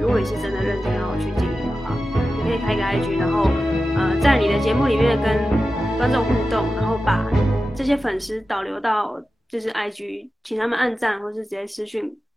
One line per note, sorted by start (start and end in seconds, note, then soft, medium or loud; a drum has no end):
0.00 1.39 G#1 medium
0.00 1.34 D#4 loud
0.00 3.41 G#4 medium
0.00 1.34 B4 medium
0.00 impact medium
0.07 0.16 G#1 medium
0.07 0.17 G#2 medium
0.07 0.24 G#3 medium
0.07 0.33 B3 medium
0.07 0.34 C#4 medium
0.07 0.35 C#6 loud
0.07 taiko medium
0.33 0.43 G#1 medium
0.33 0.43 G#2 medium
0.33 0.43 D#3 medium
0.33 0.86 B3 medium
0.33 0.50 D#4 medium
0.33 0.85 B5 loud
0.60 0.69 G#1 medium
0.60 0.69 G#2 medium
0.60 0.69 G#3 medium
0.60 0.76 G#4 medium
0.60 taiko low-mid medium
0.85 0.94 G#1 medium
0.85 0.94 G#2 medium
0.85 1.36 G#3 medium
0.85 1.01 G#3 loud
0.85 1.10 B3 medium
0.85 1.38 G#5 medium
1.11 1.20 G#1 medium
1.11 1.20 G#2 medium
1.11 1.20 D#3 medium
1.11 1.27 D#4 medium
1.37 3.46 E1 medium
1.37 1.46 E1 medium
1.37 1.46 E2 medium
1.37 1.53 E3 medium
1.37 1.89 B3 medium
1.37 1.62 B3 medium
1.37 5.48 E4 medium
1.37 5.51 E5 medium
1.37 1.90 B5 loud
1.37 taiko loud
1.63 1.72 E1 medium
1.63 1.72 E2 medium
1.63 1.71 E3 medium
1.63 1.79 G#3 medium
1.89 1.98 E1 medium
1.89 1.97 E2 medium
1.89 1.97 G#3 medium
1.89 2.41 C#4 medium
1.89 2.05 E4 medium
1.89 2.40 C#6 loud
1.89 taiko low-mid medium
2.15 2.23 E1 medium
2.15 2.24 E2 loud
2.15 2.31 E3 medium
2.15 2.40 B3 medium
2.15 taiko medium
2.41 2.49 E1 medium
2.41 2.50 E2 medium
2.41 2.49 E3 medium
2.41 2.92 B3 medium
2.41 2.57 B3 medium
2.41 2.93 B5 loud
2.67 2.76 E1 medium
2.67 2.76 E2 medium
2.67 2.75 G#3 medium
2.67 2.83 E4 medium
2.67 taiko low-mid medium
2.93 3.01 E1 loud
2.93 3.01 E2 medium
2.93 3.09 E3 loud
2.93 3.17 B3 medium
2.93 3.42 E4 loud
2.93 3.44 E6 loud
3.19 3.27 E1 medium
3.19 3.27 E2 medium
3.19 3.28 E3 medium
3.19 3.35 B3 medium
3.43 3.52 C#2 loud
3.43 3.53 C#2 loud
3.43 5.53 C#2 medium
3.43 3.61 C#3 loud
3.43 3.69 C#4 loud
3.43 4.20 E4 loud
3.43 5.48 G#4 medium
3.43 4.21 E6 loud
3.43 taiko loud
3.71 3.79 C#2 medium
3.71 3.87 E3 medium
3.71 3.79 E3 medium
3.96 4.05 C#2 medium
3.96 4.05 G#3 medium
3.96 4.13 C#4 medium
3.96 taiko low-mid medium
4.22 4.31 C#2 loud
4.22 4.38 C#3 loud
4.22 4.47 C#4 loud
4.22 4.48 D#4 loud
4.22 4.48 D#6 loud
4.22 taiko medium
4.48 4.57 C#2 medium
4.48 4.57 E3 medium
4.48 4.64 G#3 medium
4.48 5.00 C#4 loud
4.48 5.00 C#6 loud
4.73 4.81 C#2 medium
4.73 4.83 C#2 medium
4.73 4.82 G#3 medium
4.73 4.90 C#4 medium
4.73 taiko low-mid medium
4.99 5.07 C#2 loud
4.99 5.08 C#2 loud
4.99 5.16 C#3 loud
4.99 5.52 G#3 loud
4.99 5.24 C#4 loud
4.99 5.52 G#5 loud
5.25 5.33 C#2 medium
5.25 5.34 C#2 medium
5.25 5.33 E3 medium
5.25 5.42 G#3 medium
5.51 5.60 A1 loud
5.51 7.31 A1 medium
5.51 5.60 A2 loud
5.51 6.02 A3 loud
5.51 5.68 A3 loud
5.51 5.75 C#4 loud
5.51 7.29 E4 loud
5.51 7.29 A4 loud
5.51 7.29 E5 loud
5.51 6.04 A5 loud
5.51 taiko loud
5.77 5.85 A1 medium
5.77 5.86 A2 medium
5.77 5.85 E3 medium
5.77 5.93 C#4 medium
6.02 6.11 A1 medium
6.02 6.12 A2 medium
6.02 6.10 A3 medium
6.02 6.55 B3 loud
6.02 6.19 A4 medium
6.02 6.55 B5 loud
6.02 taiko low-mid medium
6.29 6.37 A1 loud
6.29 6.37 A2 loud
6.29 6.45 A3 loud
6.29 6.53 C#4 medium
6.29 taiko medium
6.54 6.63 A1 medium
6.54 6.64 A2 medium
6.54 6.63 E3 medium
6.54 7.06 A3 loud
6.54 6.71 E4 medium
6.54 7.07 A5 loud
6.81 6.90 A1 medium
6.81 6.89 A2 medium
6.81 6.89 A3 medium
6.81 6.96 A4 medium
6.81 taiko low-mid medium
7.06 7.14 A1 loud
7.06 7.14 A2 medium
7.06 7.22 A3 loud
7.06 7.30 C#4 medium
7.06 7.33 C#4 medium
7.06 7.32 C#6 loud
7.32 7.61 G#1 loud
7.32 7.62 G#1 loud
7.32 7.61 G#2 loud
7.32 7.54 B3 medium
7.32 7.61 D#4 medium
7.32 7.62 G#4 medium
7.32 7.62 B4 medium
7.32 7.61 B5 loud
7.32 taiko loud
7.32 impact medium